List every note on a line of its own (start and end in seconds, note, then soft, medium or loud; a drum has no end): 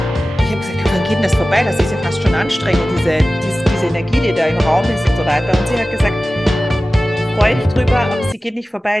0.00 0.11 A#1 medium
0.00 0.11 A#2 medium
0.00 0.15 A#2 medium
0.00 0.16 D3 medium
0.00 0.16 F3 medium
0.00 0.16 C4 medium
0.00 0.15 D4 medium
0.00 0.41 D4 medium
0.00 0.14 A#4 medium
0.00 0.41 A#4 medium
0.00 0.41 C5 medium
0.15 0.35 F1 medium
0.15 0.40 F3 soft
0.15 0.40 C4 soft
0.15 0.39 D4 medium
0.15 0.39 A#4 medium
0.15 closed hi-hat medium
0.15 floor tom medium
0.38 0.58 G1 medium
0.38 1.05 G2 soft
0.38 2.24 D3 medium
0.38 4.09 G3 medium
0.38 2.24 A#3 medium
0.38 0.80 A#3 medium
0.38 0.80 G4 soft
0.38 2.24 G4 medium
0.38 0.83 A#4 medium
0.38 0.80 A5 medium
0.38 kick medium
0.38 closed hi-hat medium
0.63 closed hi-hat medium
0.74 0.84 G1 medium
0.85 1.05 G1 medium
0.85 1.26 A#3 medium
0.85 1.26 G4 medium
0.85 1.26 A4 medium
0.85 1.32 D5 medium
0.85 kick medium
0.85 snare medium
0.85 clap medium
0.85 closed hi-hat medium
1.09 1.28 G1 medium
1.09 closed hi-hat medium
1.33 1.52 G1 medium
1.33 1.74 A#3 medium
1.33 1.74 G4 medium
1.33 1.74 A4 medium
1.33 1.54 D5 medium
1.33 kick loud
1.33 closed hi-hat medium
1.56 1.75 G1 medium
1.56 2.03 C5 medium
1.56 closed hi-hat medium
1.79 1.99 G1 medium
1.79 2.20 A#3 medium
1.79 2.20 G4 medium
1.79 2.20 A4 medium
1.79 kick loud
1.79 snare loud
1.79 clap medium
1.79 closed hi-hat medium
2.03 2.22 G1 medium
2.03 2.27 A#4 medium
2.03 closed hi-hat medium
2.25 2.45 A1 medium
2.25 2.92 A2 medium
2.25 4.11 C3 medium
2.25 5.96 F3 medium
2.25 2.67 C4 medium
2.25 2.67 F4 medium
2.25 4.11 F4 medium
2.25 2.67 A4 medium
2.25 2.98 A4 medium
2.25 kick medium
2.25 closed hi-hat medium
2.49 closed hi-hat medium
2.61 2.71 A1 medium
2.72 2.92 A1 medium
2.72 3.14 C4 medium
2.72 3.14 F4 medium
2.72 3.14 A4 medium
2.72 kick medium
2.72 snare medium
2.72 clap medium
2.72 closed hi-hat medium
2.96 3.15 A1 medium
2.96 3.04 A#4 medium
2.96 closed hi-hat medium
2.96 floor tom medium
3.19 3.39 A1 medium
3.19 3.61 C4 medium
3.19 3.61 F4 medium
3.19 3.61 A4 medium
3.19 3.87 C5 medium
3.19 kick loud
3.19 closed hi-hat medium
3.43 3.62 A1 medium
3.43 closed hi-hat medium
3.66 3.86 A1 medium
3.66 4.07 C4 medium
3.66 4.07 F4 medium
3.66 4.07 A4 medium
3.66 kick loud
3.66 snare medium
3.66 clap medium
3.66 closed hi-hat medium
3.89 4.09 A1 medium
3.89 closed hi-hat medium
4.13 4.32 A#1 medium
4.13 4.79 A#2 soft
4.13 8.32 D3 medium
4.13 5.99 A#3 medium
4.13 4.54 D4 medium
4.13 4.54 F4 medium
4.13 5.99 F4 medium
4.13 4.54 A#4 medium
4.13 4.57 A#4 medium
4.13 kick medium
4.13 closed hi-hat medium
4.36 closed hi-hat medium
4.49 4.58 A#1 medium
4.59 4.79 A#1 medium
4.59 5.01 D4 medium
4.59 5.01 F4 medium
4.59 5.01 A4 medium
4.59 5.05 D5 medium
4.59 kick medium
4.59 snare medium
4.59 clap medium
4.59 closed hi-hat medium
4.83 5.03 A#1 medium
4.83 snare soft
4.83 closed hi-hat medium
4.83 floor tom medium
5.06 5.26 A#1 loud
5.06 5.48 D4 medium
5.06 5.48 F4 medium
5.06 5.48 A#4 medium
5.06 5.31 D5 medium
5.06 kick loud
5.06 closed hi-hat medium
5.30 5.50 A#1 medium
5.30 5.76 C5 medium
5.30 closed hi-hat medium
5.53 5.77 A#1 medium
5.53 5.94 D4 medium
5.53 5.95 F4 medium
5.53 5.95 A#4 medium
5.53 kick loud
5.53 snare medium
5.53 clap medium
5.53 closed hi-hat medium
5.77 5.96 G1 medium
5.77 6.01 C5 medium
5.77 closed hi-hat medium
5.99 6.19 A1 medium
5.99 6.67 A2 soft
5.99 7.85 F#3 medium
5.99 6.41 D4 medium
5.99 7.85 F#4 medium
5.99 6.42 F#4 medium
5.99 8.32 A4 medium
5.99 6.42 A4 medium
5.99 6.66 D5 medium
5.99 kick medium
5.99 closed hi-hat medium
6.23 closed hi-hat medium
6.36 6.45 A1 medium
6.47 6.67 A1 medium
6.47 6.88 D4 medium
6.47 6.88 F#4 medium
6.47 6.88 A4 medium
6.47 kick medium
6.47 snare medium
6.47 clap medium
6.47 closed hi-hat medium
6.70 6.90 A1 medium
6.70 6.77 D5 medium
6.70 closed hi-hat medium
6.70 floor tom medium
6.93 7.13 A1 medium
6.93 7.35 D4 medium
6.93 7.35 F#4 medium
6.93 7.35 A4 medium
6.93 7.61 A4 medium
6.93 kick medium
6.93 closed hi-hat medium
7.17 7.37 A1 medium
7.17 closed hi-hat medium
7.40 7.60 A1 medium
7.40 7.81 D4 medium
7.40 7.82 F#4 medium
7.40 7.82 C5 medium
7.40 kick loud
7.40 snare soft
7.53 high tom medium
7.64 7.84 F#1 medium
7.64 mid tom medium
7.76 floor tom medium
7.87 8.07 G1 medium
7.87 8.32 G2 medium
7.87 8.28 A#3 medium
7.87 8.32 A#3 medium
7.87 8.32 G4 medium
7.87 8.29 G4 medium
7.87 8.29 A4 medium
7.87 8.31 D5 medium
7.87 kick medium
7.87 closed hi-hat medium
8.11 closed hi-hat medium
8.24 8.32 G1 medium